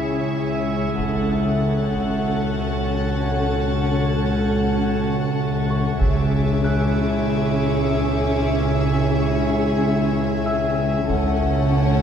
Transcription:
Already playing: double bass section C#2, cello section C#2, synth drone C#2, viola section C#4, synth texture E4 G#4 C#5, violin section G#4 E5
0.97 cello section C#2, double bass section C#2, synth drone C#2, viola section C#4, synth texture F#4 C#5 A5, violin section A4 F#5 F#6 A6, taiko
1.30 grand piano E5 E6
1.93 taiko
5.70 grand piano C#6
6.01 double bass section C#2, cello section C#2, synth drone C#2, viola section C#4, synth texture C#4 E4 G#5, violin section G#4 E5 C#6 D6, taiko
6.64 grand piano F#6
9.08 violin section C#6
10.46 grand piano E5 E6
11.09 double bass section C#2, cello section C#2, synth drone C#2, viola section C#4, synth texture F#4 C#5 A5, violin section A4 C#5 F#5, taiko
11.74 violin section D7

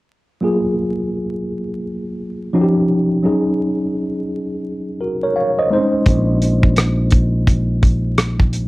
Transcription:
0.41 tine electric piano F#3 A#3 F4 G#4
2.53 tine electric piano F3 C#4 D#4 F#4
2.61 tine electric piano G4
3.23 tine electric piano F#3 C#4 D#4 G#4
5.01 tine electric piano F#4 A#4
5.23 tine electric piano A#4 C#5
5.36 tine electric piano C#5 F5
5.59 tine electric piano C5 D#5
5.70 tine electric piano G#3 C4 D#4 C5
5.78 tine electric piano C#4
6.06 fingered electric bass A#1, kick, closed hi-hat
6.42 closed hi-hat
6.63 kick
6.76 cross-stick, closed hi-hat
7.11 kick, closed hi-hat
7.47 kick, closed hi-hat
7.83 kick, closed hi-hat
8.18 cross-stick, closed hi-hat
8.40 kick
8.53 closed hi-hat

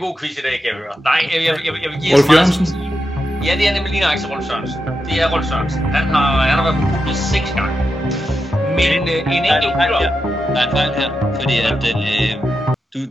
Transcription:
0.48 synth arpeggio sound C#2, synth drone C#2, string machine F3, synth texture G5
0.72 synth arpeggio sound G#2
0.89 string machine G#3 G#4
0.97 synth arpeggio sound C#2
1.21 synth arpeggio sound C#2
1.46 synth arpeggio sound C#3
1.54 string machine C#4
1.60 string machine C#5
1.70 synth arpeggio sound G#2
1.94 synth arpeggio sound C#3
2.19 synth arpeggio sound C#2
2.43 synth arpeggio sound G#2
2.68 synth arpeggio sound C#2
2.92 synth arpeggio sound C#2
3.16 synth arpeggio sound C#3
3.41 synth arpeggio sound G#2
3.65 synth arpeggio sound C#3
3.90 synth arpeggio sound C#2
4.14 synth arpeggio sound G#2
4.38 synth arpeggio sound C2, synth drone C2, string machine D#3
4.58 string machine C4
4.63 synth arpeggio sound C2
4.87 synth arpeggio sound C3, string machine G3
5.11 synth arpeggio sound G2
5.36 synth arpeggio sound C3
5.60 synth arpeggio sound C2, string machine G4
5.85 synth arpeggio sound G2
6.00 string machine C5
6.09 synth arpeggio sound C2
6.33 synth arpeggio sound C2
6.58 synth arpeggio sound C3
6.82 synth arpeggio sound G2
7.07 synth arpeggio sound C3
7.31 synth arpeggio sound C2
7.55 synth arpeggio sound G2
7.80 synth arpeggio sound C2
8.04 synth arpeggio sound C2
8.28 synth arpeggio sound C#2, synth drone C#2, string machine F3, synth texture G5
8.43 string machine C#4
8.53 synth arpeggio sound G#2, soft synth lead C#5
8.57 string machine G#3
8.77 synth arpeggio sound C#2
9.02 synth arpeggio sound C#2
9.26 synth arpeggio sound C#3, soft synth lead F5
9.50 synth arpeggio sound G#2
9.75 synth arpeggio sound C#3, string machine G#4
10.00 synth arpeggio sound C#2
10.04 string machine C#5
10.24 synth arpeggio sound G#2, soft synth lead D#5
10.48 synth arpeggio sound C#2
10.72 synth arpeggio sound C#2, soft synth lead C#5
10.97 synth arpeggio sound C#3
11.21 synth arpeggio sound G#2
11.46 synth arpeggio sound C#3
11.70 synth arpeggio sound C#2
11.95 synth arpeggio sound G#2
12.19 synth arpeggio sound C2, synth drone C2, string machine D#3
12.39 string machine G3
12.43 synth arpeggio sound C2, soft synth lead D#5
12.48 string machine C5
12.67 synth arpeggio sound C3

